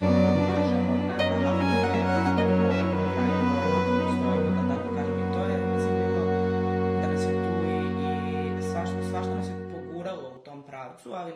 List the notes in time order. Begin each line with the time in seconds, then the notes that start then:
Already playing: F#2 B4 D5
0.08 B3
0.17 F#3
0.28 B3
0.38 D4
0.48 F#4
0.57 D4
0.67 B3
0.77 F#3
0.88 B3
0.98 D4
1.09 F#4
1.19 F#2 F#3 A#4 D#5
1.30 A#3
1.40 C#4 C#5
1.51 E4
1.61 C#4 G#5
1.72 A#3
1.83 F#3 F#5
1.94 A#3 E5
2.04 C#4 F#5
2.15 E4
2.25 C#4 F#5
2.37 A#3 D#5
2.48 F#3 C#5
2.59 A#3
2.71 C#4 E5
2.81 E4 C#5
2.93 D#3 B4
3.05 F#3
3.17 B3
3.28 D#4
3.40 B3
3.52 F#3
3.64 D#3
3.76 F#3
3.87 B3
3.99 D#4
4.10 B3
4.23 F#3
4.35 D#3
4.48 F#3
4.61 B3
4.75 D#4
4.88 F#2 A#3 F#4